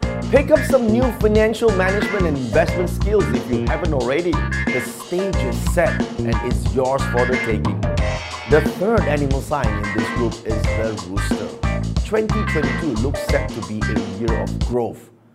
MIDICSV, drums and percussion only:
0, 0, Header, 1, 2, 480
1, 0, Start_track
1, 0, Tempo, 662983
1, 23, Time_signature, 4, 2, 24, 8
1, 10668, End_track
2, 0, Start_track
2, 0, Title_t, "Drums"
2, 19, Note_on_c, 9, 42, 102
2, 21, Note_on_c, 9, 36, 127
2, 91, Note_off_c, 9, 42, 0
2, 94, Note_off_c, 9, 36, 0
2, 159, Note_on_c, 9, 42, 50
2, 166, Note_on_c, 9, 38, 34
2, 232, Note_off_c, 9, 42, 0
2, 238, Note_off_c, 9, 38, 0
2, 259, Note_on_c, 9, 42, 64
2, 264, Note_on_c, 9, 36, 91
2, 331, Note_off_c, 9, 42, 0
2, 336, Note_off_c, 9, 36, 0
2, 402, Note_on_c, 9, 42, 50
2, 475, Note_off_c, 9, 42, 0
2, 506, Note_on_c, 9, 38, 122
2, 578, Note_off_c, 9, 38, 0
2, 641, Note_on_c, 9, 42, 46
2, 713, Note_off_c, 9, 42, 0
2, 741, Note_on_c, 9, 36, 96
2, 747, Note_on_c, 9, 42, 72
2, 813, Note_off_c, 9, 36, 0
2, 819, Note_off_c, 9, 42, 0
2, 874, Note_on_c, 9, 36, 90
2, 881, Note_on_c, 9, 42, 56
2, 946, Note_off_c, 9, 36, 0
2, 953, Note_off_c, 9, 42, 0
2, 979, Note_on_c, 9, 36, 88
2, 983, Note_on_c, 9, 42, 89
2, 1052, Note_off_c, 9, 36, 0
2, 1055, Note_off_c, 9, 42, 0
2, 1120, Note_on_c, 9, 42, 56
2, 1192, Note_off_c, 9, 42, 0
2, 1217, Note_on_c, 9, 42, 76
2, 1289, Note_off_c, 9, 42, 0
2, 1364, Note_on_c, 9, 42, 51
2, 1436, Note_off_c, 9, 42, 0
2, 1464, Note_on_c, 9, 38, 118
2, 1537, Note_off_c, 9, 38, 0
2, 1588, Note_on_c, 9, 42, 45
2, 1594, Note_on_c, 9, 36, 80
2, 1597, Note_on_c, 9, 38, 38
2, 1660, Note_off_c, 9, 42, 0
2, 1667, Note_off_c, 9, 36, 0
2, 1669, Note_off_c, 9, 38, 0
2, 1702, Note_on_c, 9, 46, 77
2, 1774, Note_off_c, 9, 46, 0
2, 1838, Note_on_c, 9, 42, 53
2, 1910, Note_off_c, 9, 42, 0
2, 1943, Note_on_c, 9, 36, 127
2, 1943, Note_on_c, 9, 42, 100
2, 2015, Note_off_c, 9, 36, 0
2, 2015, Note_off_c, 9, 42, 0
2, 2079, Note_on_c, 9, 42, 53
2, 2151, Note_off_c, 9, 42, 0
2, 2181, Note_on_c, 9, 42, 72
2, 2184, Note_on_c, 9, 36, 90
2, 2253, Note_off_c, 9, 42, 0
2, 2256, Note_off_c, 9, 36, 0
2, 2318, Note_on_c, 9, 42, 58
2, 2391, Note_off_c, 9, 42, 0
2, 2421, Note_on_c, 9, 38, 115
2, 2494, Note_off_c, 9, 38, 0
2, 2553, Note_on_c, 9, 42, 42
2, 2626, Note_off_c, 9, 42, 0
2, 2657, Note_on_c, 9, 36, 100
2, 2658, Note_on_c, 9, 42, 71
2, 2730, Note_off_c, 9, 36, 0
2, 2730, Note_off_c, 9, 42, 0
2, 2788, Note_on_c, 9, 42, 54
2, 2789, Note_on_c, 9, 36, 93
2, 2860, Note_off_c, 9, 42, 0
2, 2862, Note_off_c, 9, 36, 0
2, 2898, Note_on_c, 9, 42, 91
2, 2971, Note_off_c, 9, 42, 0
2, 3031, Note_on_c, 9, 42, 63
2, 3103, Note_off_c, 9, 42, 0
2, 3132, Note_on_c, 9, 42, 70
2, 3137, Note_on_c, 9, 36, 88
2, 3205, Note_off_c, 9, 42, 0
2, 3209, Note_off_c, 9, 36, 0
2, 3277, Note_on_c, 9, 42, 50
2, 3349, Note_off_c, 9, 42, 0
2, 3382, Note_on_c, 9, 38, 109
2, 3454, Note_off_c, 9, 38, 0
2, 3509, Note_on_c, 9, 42, 51
2, 3518, Note_on_c, 9, 38, 36
2, 3582, Note_off_c, 9, 42, 0
2, 3591, Note_off_c, 9, 38, 0
2, 3619, Note_on_c, 9, 46, 72
2, 3692, Note_off_c, 9, 46, 0
2, 3755, Note_on_c, 9, 42, 52
2, 3827, Note_off_c, 9, 42, 0
2, 3859, Note_on_c, 9, 42, 97
2, 3862, Note_on_c, 9, 36, 127
2, 3931, Note_off_c, 9, 42, 0
2, 3934, Note_off_c, 9, 36, 0
2, 3995, Note_on_c, 9, 42, 52
2, 4001, Note_on_c, 9, 38, 34
2, 4068, Note_off_c, 9, 42, 0
2, 4074, Note_off_c, 9, 38, 0
2, 4095, Note_on_c, 9, 42, 62
2, 4103, Note_on_c, 9, 36, 100
2, 4167, Note_off_c, 9, 42, 0
2, 4175, Note_off_c, 9, 36, 0
2, 4244, Note_on_c, 9, 42, 55
2, 4317, Note_off_c, 9, 42, 0
2, 4344, Note_on_c, 9, 38, 113
2, 4416, Note_off_c, 9, 38, 0
2, 4476, Note_on_c, 9, 42, 44
2, 4549, Note_off_c, 9, 42, 0
2, 4579, Note_on_c, 9, 36, 99
2, 4583, Note_on_c, 9, 42, 72
2, 4652, Note_off_c, 9, 36, 0
2, 4656, Note_off_c, 9, 42, 0
2, 4714, Note_on_c, 9, 36, 91
2, 4720, Note_on_c, 9, 42, 57
2, 4786, Note_off_c, 9, 36, 0
2, 4793, Note_off_c, 9, 42, 0
2, 4819, Note_on_c, 9, 36, 91
2, 4826, Note_on_c, 9, 42, 84
2, 4892, Note_off_c, 9, 36, 0
2, 4898, Note_off_c, 9, 42, 0
2, 4959, Note_on_c, 9, 42, 58
2, 5031, Note_off_c, 9, 42, 0
2, 5057, Note_on_c, 9, 42, 74
2, 5129, Note_off_c, 9, 42, 0
2, 5202, Note_on_c, 9, 42, 46
2, 5274, Note_off_c, 9, 42, 0
2, 5299, Note_on_c, 9, 38, 59
2, 5371, Note_off_c, 9, 38, 0
2, 5537, Note_on_c, 9, 45, 95
2, 5609, Note_off_c, 9, 45, 0
2, 5669, Note_on_c, 9, 43, 98
2, 5741, Note_off_c, 9, 43, 0
2, 5772, Note_on_c, 9, 49, 109
2, 5779, Note_on_c, 9, 36, 127
2, 5844, Note_off_c, 9, 49, 0
2, 5851, Note_off_c, 9, 36, 0
2, 5912, Note_on_c, 9, 42, 36
2, 5984, Note_off_c, 9, 42, 0
2, 6015, Note_on_c, 9, 42, 67
2, 6087, Note_off_c, 9, 42, 0
2, 6160, Note_on_c, 9, 42, 52
2, 6233, Note_off_c, 9, 42, 0
2, 6268, Note_on_c, 9, 38, 124
2, 6340, Note_off_c, 9, 38, 0
2, 6499, Note_on_c, 9, 36, 99
2, 6504, Note_on_c, 9, 42, 80
2, 6571, Note_off_c, 9, 36, 0
2, 6576, Note_off_c, 9, 42, 0
2, 6637, Note_on_c, 9, 42, 62
2, 6709, Note_off_c, 9, 42, 0
2, 6739, Note_on_c, 9, 36, 88
2, 6744, Note_on_c, 9, 42, 91
2, 6812, Note_off_c, 9, 36, 0
2, 6816, Note_off_c, 9, 42, 0
2, 6884, Note_on_c, 9, 42, 36
2, 6957, Note_off_c, 9, 42, 0
2, 6976, Note_on_c, 9, 42, 68
2, 6978, Note_on_c, 9, 36, 92
2, 7049, Note_off_c, 9, 42, 0
2, 7051, Note_off_c, 9, 36, 0
2, 7123, Note_on_c, 9, 42, 50
2, 7196, Note_off_c, 9, 42, 0
2, 7229, Note_on_c, 9, 38, 127
2, 7301, Note_off_c, 9, 38, 0
2, 7358, Note_on_c, 9, 42, 38
2, 7367, Note_on_c, 9, 38, 39
2, 7430, Note_off_c, 9, 42, 0
2, 7439, Note_off_c, 9, 38, 0
2, 7468, Note_on_c, 9, 42, 76
2, 7541, Note_off_c, 9, 42, 0
2, 7601, Note_on_c, 9, 42, 50
2, 7674, Note_off_c, 9, 42, 0
2, 7704, Note_on_c, 9, 36, 127
2, 7706, Note_on_c, 9, 42, 102
2, 7776, Note_off_c, 9, 36, 0
2, 7778, Note_off_c, 9, 42, 0
2, 7846, Note_on_c, 9, 42, 34
2, 7852, Note_on_c, 9, 38, 35
2, 7918, Note_off_c, 9, 42, 0
2, 7925, Note_off_c, 9, 38, 0
2, 7944, Note_on_c, 9, 42, 69
2, 8016, Note_off_c, 9, 42, 0
2, 8089, Note_on_c, 9, 42, 55
2, 8161, Note_off_c, 9, 42, 0
2, 8189, Note_on_c, 9, 38, 114
2, 8261, Note_off_c, 9, 38, 0
2, 8319, Note_on_c, 9, 42, 36
2, 8391, Note_off_c, 9, 42, 0
2, 8423, Note_on_c, 9, 36, 93
2, 8429, Note_on_c, 9, 42, 80
2, 8495, Note_off_c, 9, 36, 0
2, 8502, Note_off_c, 9, 42, 0
2, 8568, Note_on_c, 9, 42, 51
2, 8640, Note_off_c, 9, 42, 0
2, 8663, Note_on_c, 9, 36, 105
2, 8669, Note_on_c, 9, 42, 87
2, 8736, Note_off_c, 9, 36, 0
2, 8742, Note_off_c, 9, 42, 0
2, 8806, Note_on_c, 9, 42, 41
2, 8878, Note_off_c, 9, 42, 0
2, 8901, Note_on_c, 9, 42, 76
2, 8902, Note_on_c, 9, 36, 99
2, 8973, Note_off_c, 9, 42, 0
2, 8974, Note_off_c, 9, 36, 0
2, 9044, Note_on_c, 9, 42, 54
2, 9116, Note_off_c, 9, 42, 0
2, 9148, Note_on_c, 9, 38, 127
2, 9220, Note_off_c, 9, 38, 0
2, 9275, Note_on_c, 9, 42, 40
2, 9285, Note_on_c, 9, 38, 36
2, 9348, Note_off_c, 9, 42, 0
2, 9357, Note_off_c, 9, 38, 0
2, 9384, Note_on_c, 9, 42, 78
2, 9457, Note_off_c, 9, 42, 0
2, 9522, Note_on_c, 9, 42, 50
2, 9594, Note_off_c, 9, 42, 0
2, 9623, Note_on_c, 9, 42, 107
2, 9625, Note_on_c, 9, 36, 127
2, 9696, Note_off_c, 9, 42, 0
2, 9697, Note_off_c, 9, 36, 0
2, 9763, Note_on_c, 9, 42, 42
2, 9769, Note_on_c, 9, 38, 35
2, 9835, Note_off_c, 9, 42, 0
2, 9842, Note_off_c, 9, 38, 0
2, 9862, Note_on_c, 9, 42, 69
2, 9935, Note_off_c, 9, 42, 0
2, 10002, Note_on_c, 9, 42, 56
2, 10074, Note_off_c, 9, 42, 0
2, 10109, Note_on_c, 9, 38, 127
2, 10182, Note_off_c, 9, 38, 0
2, 10231, Note_on_c, 9, 42, 35
2, 10303, Note_off_c, 9, 42, 0
2, 10339, Note_on_c, 9, 36, 104
2, 10339, Note_on_c, 9, 42, 78
2, 10411, Note_off_c, 9, 42, 0
2, 10412, Note_off_c, 9, 36, 0
2, 10475, Note_on_c, 9, 42, 54
2, 10547, Note_off_c, 9, 42, 0
2, 10579, Note_on_c, 9, 36, 97
2, 10581, Note_on_c, 9, 42, 92
2, 10651, Note_off_c, 9, 36, 0
2, 10654, Note_off_c, 9, 42, 0
2, 10668, End_track
0, 0, End_of_file